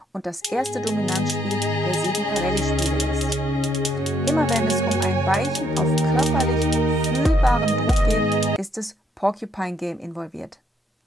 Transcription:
0.44 analog synth pad G#2 D#3 B3 G#4, string section G#4, closed hi-hat
0.66 closed hi-hat
0.75 string section D#5
0.87 closed hi-hat
0.92 string section A#5
1.08 closed hi-hat
1.12 closed hi-hat
1.15 closed hi-hat
1.30 closed hi-hat
1.51 closed hi-hat
1.62 closed hi-hat
1.93 closed hi-hat
2.04 closed hi-hat
2.15 analog synth pad C#2 C#3 D#4, string section C#4, closed hi-hat
2.36 closed hi-hat
2.57 closed hi-hat
2.79 closed hi-hat
2.82 closed hi-hat
2.86 closed hi-hat
3.00 closed hi-hat
3.21 closed hi-hat
3.32 closed hi-hat
3.64 closed hi-hat
3.75 closed hi-hat
3.85 analog synth pad F#2 A#3, string section F#4, closed hi-hat
3.96 string section C#5
4.06 closed hi-hat
4.28 closed hi-hat
4.36 string section G#5
4.49 closed hi-hat
4.52 closed hi-hat
4.56 closed hi-hat
4.70 closed hi-hat
4.91 closed hi-hat
5.02 closed hi-hat
5.34 closed hi-hat
5.45 closed hi-hat
5.55 analog synth pad D#2 D#3 A#3 G4, string section D#4, closed hi-hat
5.63 string section A#4
5.77 closed hi-hat
5.98 closed hi-hat
6.08 string section D#5
6.19 closed hi-hat
6.23 closed hi-hat
6.26 closed hi-hat
6.40 closed hi-hat
6.62 closed hi-hat
6.73 closed hi-hat
7.04 closed hi-hat
7.15 closed hi-hat
7.25 analog synth pad G#2 D#3 B3 G#4, string section G#4, supersaw synth D#5, kick, closed hi-hat
7.47 closed hi-hat
7.68 closed hi-hat
7.76 string section A#5
7.89 supersaw synth D#5, kick, closed hi-hat
7.93 closed hi-hat
7.96 closed hi-hat
8.10 closed hi-hat
8.32 closed hi-hat
8.43 closed hi-hat
8.53 supersaw synth D#5

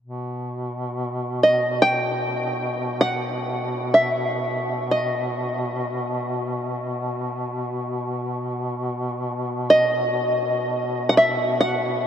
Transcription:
0.02 duduk B2
1.43 five-string banjo D#5
1.82 five-string banjo G5
3.01 five-string banjo F#5
3.94 five-string banjo E5
4.91 five-string banjo D#5
9.70 five-string banjo D#5
11.09 five-string banjo F#5
11.17 five-string banjo E5
11.61 five-string banjo F#5

